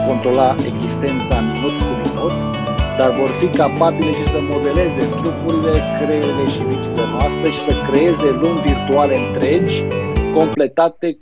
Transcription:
Already playing: A1 A2 G4
0.09 B3 C#5, closed hi-hat
0.20 A2 C#4 A4
0.33 E3 B4, closed hi-hat
0.46 G1
0.58 A4, snare, closed hi-hat
0.70 G4
0.82 A1 E2 A4, closed hi-hat
1.06 G1 A4 B4, closed hi-hat
1.20 A4
1.31 D2 D3 F#4, kick, closed hi-hat
1.55 F#4 A4, closed hi-hat
1.68 D3 C#5
1.79 A3 B4, kick, closed hi-hat
1.93 C#2
2.05 A4, snare, closed hi-hat
2.17 C#5
2.29 D2 A2 D5, closed hi-hat
2.53 C#2 F#4 C#5, closed hi-hat
2.67 D5
2.78 G1 D3 B3 D4 F#4 E5, kick, closed hi-hat
3.03 D4 D5, closed hi-hat
3.15 G2 A4
3.26 D3 B4, closed hi-hat
3.38 F#1
3.53 A4, snare, closed hi-hat
3.64 G4
3.76 G1 G2 A4, closed hi-hat
4.01 F#1 E4 B4, closed hi-hat
4.13 F#4 A4
4.26 F#1 F#2 F#4, kick, closed hi-hat
4.51 B3 A4, closed hi-hat
4.62 F#2 C#5
4.75 D3 B4, kick, closed hi-hat
4.87 A1
5.00 E2 A4, snare, closed hi-hat
5.12 C#5
5.23 F#1 F#2 D5, closed hi-hat
5.47 A1 G2 C#5, closed hi-hat
5.63 D5
5.73 A1 A2 E3 G3 E5, kick, closed hi-hat
5.77 C#4 G4
5.97 C#4 C#5, closed hi-hat
6.10 A2 A4
6.21 E3 B4, closed hi-hat
6.35 G1
6.47 A4, snare, closed hi-hat
6.61 G4
6.71 A1 E2 A4, closed hi-hat
6.96 A1 A4 B4, closed hi-hat
7.10 A4
7.20 D2 D3 F#4, kick, closed hi-hat
7.45 F#4 A4, closed hi-hat
7.57 D3 C#5
7.70 A3 B4, kick, closed hi-hat
7.81 C#2
7.94 D3 A4, snare, closed hi-hat
8.08 C#5
8.19 D2 E3 D5, closed hi-hat
8.43 C#2 F#3 C#5, closed hi-hat
8.57 D5
8.67 G1 G2 F#4 F#5, kick, closed hi-hat
8.92 D4 D5, closed hi-hat
9.04 G2 A4
9.15 D3 B4, closed hi-hat
9.30 F#1
9.41 A4, snare, closed hi-hat
9.54 G4
9.67 G1 G2 A4, closed hi-hat
9.91 F#1 F#4 B4, closed hi-hat
10.02 A4
10.16 A1 A2 G4, kick, closed hi-hat
10.41 C#4 A4, closed hi-hat
10.52 A2

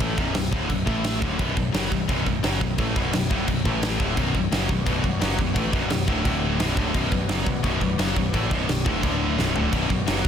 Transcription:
0.00 A1 A2 E3 A3, kick, crash
0.17 B0 B1 F#2 B2, kick
0.34 B0 B1 F#2, snare, crash
0.51 D1 D2 A2 D3, kick
0.69 B0 B1 F#2, kick, crash
0.86 A1 A2 E3 A3, kick
1.04 snare, crash
1.21 D1 D2 A2 D3, kick
1.38 B0 B1 F#2 B2, kick, crash
1.56 B0 B1 F#2, kick
1.72 F#1 F#2 C#3 F#3, snare, crash
1.90 B0 B1 F#2, kick
2.08 B0 B1 F#2 B2, kick, crash
2.26 B0 B1 F#2, kick
2.42 F#1 F#2 C#3 F#3, snare, crash
2.61 B0 B1 F#2, kick
2.78 A1 A2 E3 A3, kick, crash
2.95 B0 B1 F#2 B2, kick
3.13 B0 B1 F#2, snare, crash
3.30 D1 D2 A2 D3, kick
3.47 B0 B1 F#2, kick, crash
3.64 A1 A2 E3 A3, kick
3.83 snare, crash
3.98 D1 D2 A2 D3, kick
4.17 B0 B1 F#2 B2 B3 F#4 C#5 D5, kick, crash
4.34 B0 B1 F#2, kick
4.51 F#1 F#2 C#3 F#3, snare, crash
4.69 B0 B1 F#2, kick
4.86 B0 B1 F#2 B2, kick, crash
5.03 B0 B1 F#2, kick
5.19 F#1 F#2 C#3 F#3, snare, crash
5.37 B0 B1 F#2, kick
5.54 A1 A2 E3 A3, kick, crash
5.72 B0 B1 F#2 B2, kick
5.90 B0 B1 F#2, snare, crash
6.07 D1 D2 A2 D3, kick
6.24 D1 D2 A2 D3 A3 E4 D5, kick, crash
6.59 B0 B1 F#2 B2 B3 F#4 C#5, snare, crash
6.77 D1 D2 A2 D3, kick
6.94 B0 B1 F#2 B2, kick, crash
7.11 B0 B1 F#2, kick
7.29 F#1 F#2 C#3 F#3, snare, crash
7.46 B0 B1 F#2, kick
7.63 B0 B1 F#2 B2, kick, crash
7.80 B0 B1 F#2, kick
7.98 F#1 F#2 C#3 F#3, snare, crash
8.16 B0 B1 F#2, kick
8.33 A1 A2 E3 A3, kick, crash
8.51 B0 B1 F#2 B2, kick
8.67 B0 B1 F#2, snare, crash
8.85 D1 D2 A2 D3, kick
9.03 D1 D2 A2 D3 A3 E4, kick, crash
9.37 B0 B1 F#2 B2 B3 F#4 C#5, snare
9.54 D1 D2 A2 D3, floor tom
9.71 B0 B1 F#2 B2 B3 F#4 C#5 D5, kick, crash
9.88 B0 B1 F#2, kick
10.06 F#1 F#2 C#3 F#3, snare, crash
10.23 B1 F#2

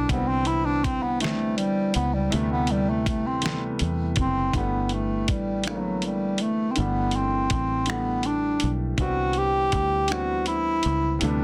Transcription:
Already playing: D3 E3 G3 A3 D4
0.08 C2 D3 D#3 G3 B3, kick, closed hi-hat
0.13 E3 C4
0.28 C4
0.45 E4, closed hi-hat
0.65 D4
0.84 C4, kick, closed hi-hat
1.02 B3
1.19 D3 E3 G3 A3 B3, closed hi-hat
1.24 C4, snare
1.58 G3, closed hi-hat
1.94 C#2 B3, closed hi-hat
2.14 G3
2.30 D2 C3 E3 G3 A3, closed hi-hat
2.35 B3
2.52 B3
2.67 closed hi-hat
2.71 G3
2.89 A3
3.06 A3, kick, closed hi-hat
3.27 C4
3.42 C3 E3 G3 A3, closed hi-hat
3.46 B3, snare
3.79 E2, closed hi-hat
4.16 F#1, kick, closed hi-hat
4.20 C4
4.53 G1 D3 E3 G3 B3, kick, closed hi-hat
4.57 A3 B3
4.89 closed hi-hat
4.94 A3
5.28 A1 G3, kick, closed hi-hat
5.64 D3 E3 A3, finger snap, closed hi-hat
5.68 F#3 A#3
5.75 B3
6.02 G3, closed hi-hat
6.38 F#1 A3, closed hi-hat
6.71 D3 C4
6.76 G1 E3 G3 A3 B3 D4, closed hi-hat
7.11 closed hi-hat
7.16 C4
7.50 A1, kick, closed hi-hat
7.85 D3 E3 G3 A3, closed hi-hat
7.90 B3 D4, finger snap
8.23 D4, closed hi-hat
8.60 B1, closed hi-hat
8.97 C2 D3 E3 G3 B3 F#4, kick, closed hi-hat
9.02 C4
9.33 closed hi-hat
9.38 G4
9.72 D2, kick, closed hi-hat
10.08 D3 E3 G3 B3 F#4, finger snap, closed hi-hat
10.13 C4
10.46 E4, closed hi-hat
10.83 C#2, closed hi-hat
11.19 D2 C3 E3 G3 A3 D4, closed hi-hat
11.24 B3

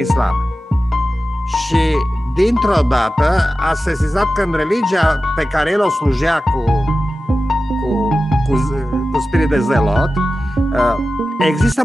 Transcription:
0.10 A#1 A#5
0.30 C#6
0.71 A#1
0.92 C6
1.53 G#1 A#5
1.74 A#1 A#5
1.94 C#6
2.56 C6
2.77 A#1
3.18 A#1 A#5
3.38 F#1 F#6
3.59 C#6
3.80 C#2
3.90 F#1
4.00 F#1
4.21 C6
4.83 A#5
5.02 F#1 F#6
5.23 C#6
5.85 C6
6.06 F#1
6.47 F#1 A#5
6.67 G#1 C3 G#5
6.87 D#3 C6
7.29 G#1 C4
7.50 A#5
7.70 C4
7.90 G#3
8.11 F#1 D#3 G#5
8.31 G#1 C3 G#5
8.52 D#3 C6
8.93 C4
9.14 A#5
9.34 G#1 C4
9.55 G#3
9.75 G#1 D#3 G#5
9.96 F#1 C#3 F#6
10.16 F#3 C#6
10.37 C#2
10.47 F#1
10.57 F#1 C#4
10.78 C6
10.98 C#4
11.19 A#3
11.39 F#3 A#5
11.60 F#1 C#3 F#6

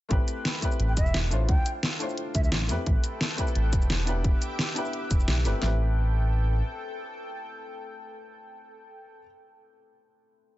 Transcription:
0.09 A1 A3 C4 E4 G4 B4, kick, closed hi-hat
0.28 closed hi-hat, shaker
0.45 snare, closed hi-hat
0.61 A3 C4 E4 G4 B4, kick, closed hi-hat, shaker
0.71 shaker
0.80 A1, closed hi-hat
0.89 G5
0.97 E1 E5, kick, closed hi-hat, shaker
1.06 shaker
1.14 snare, closed hi-hat
1.29 A1 A3 D4 E4 F4 C5, closed hi-hat, shaker
1.48 D2 G5, kick, closed hi-hat
1.66 closed hi-hat, shaker
1.83 snare, closed hi-hat
1.98 A3 D4 E4 F4 C5, closed hi-hat, shaker
2.09 shaker
2.17 closed hi-hat
2.35 D2 E5, kick, closed hi-hat, shaker
2.44 E5, shaker
2.52 A1, snare, closed hi-hat
2.61 snare
2.67 F2 A3 C4 E4 G4 B4, closed hi-hat, shaker
2.86 A1 A4 G5, kick, closed hi-hat
3.04 closed hi-hat, shaker
3.21 snare, closed hi-hat
3.36 A3 C4 E4 G4 B4, kick, closed hi-hat, shaker
3.47 shaker
3.55 A1, closed hi-hat
3.73 E1, kick, closed hi-hat, shaker
3.82 shaker
3.90 snare, closed hi-hat
4.05 E1 B3 D4 E4 G4 B4 E5 D6, closed hi-hat, shaker
4.24 E1, kick, closed hi-hat
4.42 closed hi-hat, shaker
4.59 snare, closed hi-hat
4.74 B3 D4 E4 G4 B4, closed hi-hat, shaker
4.85 shaker
4.93 closed hi-hat
5.11 E1, kick, closed hi-hat, shaker
5.20 shaker
5.28 B1, snare, closed hi-hat
5.37 snare
5.44 G1 A3 C4 E4 G4 B4, closed hi-hat, shaker
5.59 A1 A3 C4 E4 A4 G5, snare, clap
5.64 G4 B4

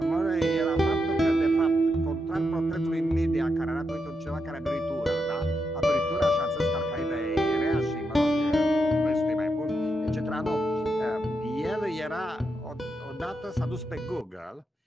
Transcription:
Already playing: E2 B4
0.02 E4
0.42 B4
0.76 E2 G4
1.19 E4
1.94 E2
2.35 E3
2.73 E3
3.11 E2
3.89 D5
4.27 E2
4.66 D5
5.06 B4
5.42 E2
5.83 D5
6.22 D5
6.59 E2 B4
6.97 E4
7.37 G4
7.73 B2
8.15 D4
8.53 D#4
8.91 B2
9.69 A3
10.08 B2
10.46 A4
10.86 A4
11.24 B2
11.65 A4
12.40 B2
12.80 B4
13.20 B4
13.57 B2
13.97 B4

